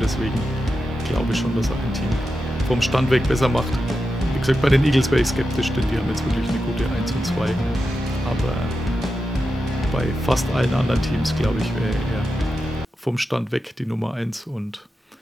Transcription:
<<
  \new Staff \with { instrumentName = "Distorted electric guitar" } { \clef bass \time 4/4 \key c \minor \tempo 4 = 93 <c, c>4 <ees, ees>8. <bes, bes>8. <c, c>8. <ees, ees>8. | <c, c>4 <ees, ees>8. <bes, bes>8. <c, c>8. <ees, ees>8. | <c, c>4 <ees, ees>8. <bes, bes>8. <c, c>16 <bes, bes>16 <c, c>16 <f, f>8 <bes, bes>16 | <c, c>4 <ees, ees>8. <bes, bes>8. <c, c>8. <ees, ees>8. |
<c, c>4 <ees, ees>8. <bes, bes>8. <c, c>8. <ees, ees>8. | }
  \new Staff \with { instrumentName = "Distorted electric guitar" } { \clef bass \time 4/4 \key c \minor <c, c>4 <ees, ees>8. <bes, bes>8. <c, c>8. <ees, ees>8. | <c, c>4 <ees, ees>8. <bes, bes>8. <c, c>8. <ees, ees>8. | <c, c>4 <ees, ees>8. <bes, bes>8. <c, c>16 <bes, bes>16 <c, c>16 <f, f>8 <bes, bes>16 | <c, c>4 <ees, ees>8. <bes, bes>8. <c, c>8. <ees, ees>8. |
<c, c>4 <ees, ees>8. <bes, bes>8. <c, c>8. <ees, ees>8. | }
  \new Staff \with { instrumentName = "Overdriven electric guitar" } { \clef bass \time 4/4 \key c \minor <c, c>4 <ees, ees>8. <bes, bes>8. <c, c>8. <ees, ees>8. | <c, c>4 <ees, ees>8. <bes, bes>8. <c, c>8. <ees, ees>8. | <c, c>4 <ees, ees>8. <bes, bes>8. <c, c>16 <bes, bes>16 <c, c>16 <f, f>8 <bes, bes>16 | <c, c>4 <ees, ees>8. <bes, bes>8. <c, c>8. <ees, ees>8. |
<c, c>4 <ees, ees>8. <bes, bes>8. <c, c>8. <ees, ees>8. | }
  \new Staff \with { instrumentName = "Picked electric bass" } { \clef bass \time 4/4 \key c \minor c,,4 ees,,8. bes,,8. c,,8. ees,,8. | c,,4 ees,,8. bes,,8. c,,8. ees,,8. | c,,4 ees,,8. bes,,8. c,,16 bes,,16 c,,16 f,,8 bes,,16 | c,,4 ees,,8. bes,,8. c,,8. ees,,8. |
c,,4 ees,,8. bes,,8. c,,8. ees,,8. | }
  \new DrumStaff \with { instrumentName = "Drums" } \drummode { \time 4/4 <bd cymr>8 cymr8 <bd cymr>8 cymr16 bd16 <cymr sn>8 <bd cymr>8 cymr16 <bd sn>16 cymr8 | <bd cymr>8 cymr8 <bd cymr>8 cymr16 bd16 <cymr sn>8 <bd cymr>8 cymr16 <bd sn>16 cymr8 | <bd cymr>8 cymr8 <bd cymr>8 cymr16 bd16 <cymr sn>8 <bd cymr>8 cymr16 sn16 sn16 tomfh16 | <cymc bd>8 cymr8 <bd cymr>8 cymr16 bd16 <cymr sn>8 <bd cymr>8 cymr16 <bd sn>16 cymr8 |
<bd cymr>8 cymr8 <bd cymr>8 cymr16 bd16 <cymr sn>8 <bd cymr>8 cymr16 <bd sn>16 cymr8 | }
>>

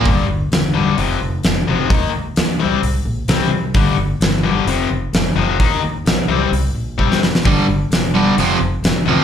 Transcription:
<<
  \new Staff \with { instrumentName = "Distorted electric guitar" } { \clef bass \time 4/4 \key g \minor \tempo 4 = 130 <g, d g>8 r4 <g, d g>8 <f, c f>8 r4 <f, c f>8 | <ees bes ees'>8 r4 <c g c'>8 r4 <c g c'>8 r8 | <g, d g>8 r4 <g, d g>8 <f, c f>8 r4 <f, c f>8 | <ees bes ees'>8 r4 <c g c'>8 r4 <c g c'>8 r8 |
<g, d g>8 r4 <g, d g>8 <f, c f>8 r4 <f, c f>8 | }
  \new Staff \with { instrumentName = "Overdriven electric guitar" } { \clef bass \time 4/4 \key g \minor r1 | r1 | r1 | r1 |
<g, d g>8 r4 <g, d g>8 <f, c f>8 r4 <f, c f>8 | }
  \new Staff \with { instrumentName = "Upright bass" } { \clef bass \time 4/4 \key g \minor g,,8 g,,8 g,,4 f,,8 f,,8 f,,8 f,,8 | ees,8 ees,8 ees,8 c,8 c,8 bes,,8 c,4 | g,,8 g,,8 g,,4 f,,8 f,,8 f,,8 f,,8 | ees,8 ees,8 bes,,8 c,8 c,8 bes,,8 f,,4 |
g,,8 g,,8 e,,4 f,,8 f,,8 f,,8 d,8 | }
  \new DrumStaff \with { instrumentName = "Drums" } \drummode { \time 4/4 <hho bd>4 <hho sn>4 hho4 <hho sn>4 | <hho bd>4 <hho sn>4 hho4 <hho sn>4 | <hho bd>4 <hho sn>4 hho4 <hho sn>4 | <hho bd>4 <hho sn>4 hho4 bd16 sn16 sn16 sn16 |
<hho bd>4 <hho sn>4 hho4 <hho sn>4 | }
>>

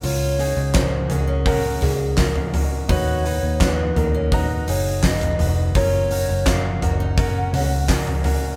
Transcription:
<<
  \new Staff \with { instrumentName = "Soft synth lead" } { \time 4/4 \key ges \lydian \tempo 4 = 84 des''4 c''8 bes'8 bes'8 aes'8 bes'8. r16 | des''4 ces''8 bes'8 ces''8 des''8 ees''8. r16 | des''4 f''8 ges''2 r8 | }
  \new Staff \with { instrumentName = "Grand piano" } { \time 4/4 \key ges \lydian <des' ges' bes'>8 <des' ges' aes'>8 <des' ges' bes'>8 <des' ges' aes'>8 <des' ges' bes'>8 <des' ges' bes'>8 <des' ges' bes'>8 <des' ges' bes'>8 | <ees' ges' ces''>8 <ees' ges' ces''>8 <ees' ges' ces''>8 <ees' ges' bes'>8 <ees' ges' bes''>8 <ees' ges' aes'>8 <ees' ges' ces''>8 <ees' ges' ces''>8 | <ges des' bes'>8 <des' ges' bes'>8 <des' ges' bes'>8 <des' ges' bes'>8 <des' ges' bes'>8 <des' ges' bes'>8 <des' ges' bes'>8 <des' ges' bes'>8 | }
  \new Staff \with { instrumentName = "Grand piano" } { \clef bass \time 4/4 \key ges \lydian des4 r2. | ees4. r2 r8 | r1 | }
  \new Staff \with { instrumentName = "Steel-string acoustic guitar" } { \time 4/4 \key ges \lydian f'8 ees'8 des'16 r8 des'8 r16 bes16 r4 r16 | ges'8 ees'8 des'16 r8 des'8 r16 ees'16 r4 r16 | f'8 ees'8 des'16 r8 ees'8 r16 des'16 r4 r16 | }
  \new Staff \with { instrumentName = "Fingered electric bass" } { \clef bass \time 4/4 \key ges \lydian des,8. des,8. des,4 des,4. | ees,8. ees,8. ees,4 ges,,4 f,,8 | ges,,8. ges,,8. ges,,4 des,4. | }
  \new DrumStaff \with { instrumentName = "Drums" } \drummode { \time 4/4 <hho hhp>8 <hho hhp>8 <hc hho hhp bd sn>8 <hho hhp tomfh>8 <hho hhp bd>8 <hho hhp tomfh>8 <hc hho hhp bd sn>16 tomfh16 <hho hhp tomfh>8 | <hho hhp bd>8 <hho hhp>8 <hc hho hhp bd sn>8 <hho hhp tomfh>8 <hho hhp bd>8 <hho hhp>16 hho16 <hc hho hhp bd sn>16 <hhp tomfh>16 <hho hhp tomfh>8 | <hho hhp bd>8 <hho hhp>8 <hc hho hhp bd sn>8 <hho hhp tomfh>8 <hho hhp bd>8 <hho hhp tomfh>8 <hc hho hhp bd sn>16 tomfh16 <hho hhp tomfh>8 | }
>>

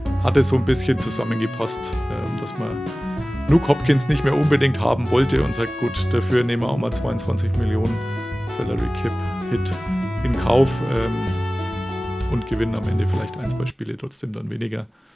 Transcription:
<<
  \new Staff \with { instrumentName = "Trumpet" } { \time 11/8 \key fis \minor \tempo 4 = 96 r4. cis''4 a'8 gis'4 fis'8 dis'8 e'8 | fis'4 gis'4 r8 a'8 cis''2 r8 | r4. b'4 a'8 gis'4 fis'8 e'4 | a'1~ a'8 r4 | }
  \new Staff \with { instrumentName = "Grand piano" } { \time 11/8 \key fis \minor cis'4 fis'4 e'8 fis'4 e'8 fis'4 e'8 | cis'4 fis'4 e'8 fis'4 e'8 fis'4 e'8 | e'4 fis'4 e'8 fis'4 e'8 fis'4 e'8 | cis'4 fis'4 e'8 fis'4 e'8 fis'4 e'8 | }
  \new Staff \with { instrumentName = "Grand piano" } { \time 11/8 \key fis \minor r1 r4. | r1 r4. | r1 r4. | r1 r8 a''8 e''8 | }
  \new Staff \with { instrumentName = "Grand piano" } { \time 11/8 \key fis \minor r1 r4. | r1 r4. | <e b e'>1~ <e b e'>4. | <fis a cis' fis'>1~ <fis a cis' fis'>4. | }
  \new Staff \with { instrumentName = "Upright bass" } { \clef bass \time 11/8 \key fis \minor fis,8 fis,4 a,8. b,16 r16 fis,4 fis8 fis,16 r16 fis16 a,16 cis,16 | fis8 b,8 r8 fis,8. fis,8 fis,8 r8 fis,16 fis,8 r8 b,8 | fis,8 fis,4 gis,8 r16 gis,16 r16 fis,4 fis8 fis,16 r16 fis16 gis,16 b,,16 | fis,8 b,8 r8 fis,8. fis,8 fis,8 r8 fis,16 fis,8 r8 b,8 | }
  \new DrumStaff \with { instrumentName = "Drums" } \drummode { \time 11/8 <cymc bd>8 hh8 <hh bd>8 <hh sn>8 hh8 hh8 <hh bd>8 <hh sn>8 hh8 <hh sn>8 hh8 | <hh bd>8 hh8 <hh bd>8 <hh sn>8 hh8 hh8 <hh bd>8 hh8 hh8 <hh sn>8 hh8 | <hh bd>8 hh8 <hh bd>8 <hh sn>8 hh8 hh8 <hh bd>8 hh8 hh8 <hh sn>8 hh8 | <hh bd>8 <hh sn>8 <hh bd>8 <hh sn>8 <hh sn>8 hh8 <hh bd>8 <hh bd>8 <hh sn>8 <hh sn>8 hh8 | }
>>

